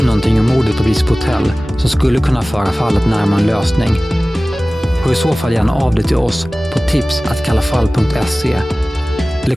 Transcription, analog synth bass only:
0.00 0.17 D2 loud
0.24 0.41 D3 loud
0.48 0.65 D2 medium
0.72 0.89 D2 loud
0.96 1.13 D2 loud
1.21 1.37 D2 loud
1.45 1.62 D2 loud
1.69 1.86 D2 loud
1.93 2.10 D2 loud
2.17 2.34 D3 medium
2.41 2.58 D2 loud
2.66 2.83 D2 loud
2.90 3.07 E2 loud
3.14 3.31 E2 loud
3.38 3.55 E2 loud
3.63 3.79 E2 loud
3.87 4.04 E2 loud
4.11 4.28 E3 loud
4.35 4.52 E2 loud
4.59 4.76 E2 loud
4.83 5.00 E2 loud
5.08 5.25 E2 loud
5.32 5.49 E2 medium
5.56 5.73 E2 loud
5.80 5.97 E2 medium
6.04 6.21 E3 loud
6.29 6.46 E2 loud
6.53 6.70 E2 loud
6.77 6.94 D2 loud
7.01 7.18 D2 medium
7.25 7.42 D2 loud
7.50 7.67 D2 loud
7.74 7.91 D2 loud
7.98 8.15 D3 loud
8.22 8.39 D2 loud
8.46 8.63 D2 loud
8.71 8.87 D2 loud
8.95 9.12 D2 loud
9.19 9.36 D2 loud
9.43 9.47 D2 loud

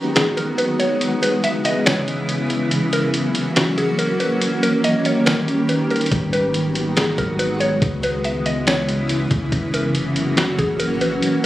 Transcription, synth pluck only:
0.16 0.36 G#4 medium
0.37 0.57 A#4 medium
0.58 0.78 B4 medium
0.79 1.00 C#5 medium
1.23 1.43 B4 medium
1.44 1.64 E5 medium
1.65 1.85 D#5 medium
1.86 2.26 C#5 medium
2.93 3.13 A#4 medium
3.56 3.77 F#4 medium
3.78 3.98 G#4 medium
3.99 4.19 A#4 medium
4.20 4.40 B4 medium
4.63 4.83 A#4 medium
4.84 5.04 D#5 loud
5.06 5.26 C#5 medium
5.26 5.66 A#4 medium
5.69 5.89 B4 medium
5.91 6.11 A#4 medium
6.33 6.53 B4 medium
6.97 7.17 G#4 medium
7.18 7.38 A#4 medium
7.39 7.59 B4 medium
7.60 7.81 C#5 medium
8.04 8.24 B4 medium
8.25 8.45 E5 medium
8.46 8.66 D#5 medium
8.67 9.07 C#5 medium
9.74 9.94 A#4 medium
10.37 10.57 F#4 medium
10.58 10.79 G#4 medium
10.79 11.00 A#4 medium
11.01 11.21 B4 medium

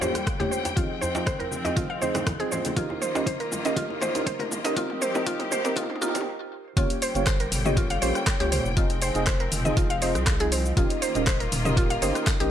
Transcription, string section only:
0.00 0.75 D3 medium
0.00 0.75 G3 medium
0.00 2.73 G5 medium
0.77 2.75 F3 medium
0.77 2.75 C4 medium
2.76 4.75 D#3 medium
2.76 4.75 A#3 medium
2.76 4.75 F4 medium
4.77 6.25 F3 medium
4.77 6.25 C4 medium
4.77 6.25 G4 medium
6.77 8.75 D3 medium
6.77 8.75 G3 medium
6.77 10.73 G5 medium
8.77 10.75 F3 medium
8.77 10.75 C4 medium
10.77 12.50 D#3 medium
10.77 12.50 A#3 medium
10.77 12.50 F4 medium

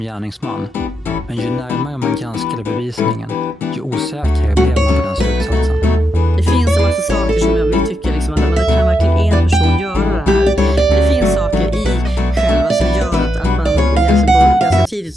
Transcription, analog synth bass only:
4.23 4.99 D2 medium
5.17 5.43 B1 medium
5.50 5.77 C#2 medium
5.82 6.09 D#2 medium
6.13 6.90 E2 medium
7.09 7.85 A1 medium
8.04 8.29 B1 medium
8.36 8.63 C#2 medium
8.67 8.94 D2 medium
8.99 9.75 E2 medium
9.94 10.20 A1 medium
10.26 10.53 B1 medium
10.57 10.85 C#2 medium
10.89 11.15 D2 medium
11.20 11.48 G1 medium
11.53 11.80 A1 medium
11.84 12.61 B1 medium
12.80 13.05 B1 medium
13.12 13.39 A1 medium
13.43 13.70 B1 medium
13.75 14.51 C#2 medium
14.70 14.86 F#2 medium

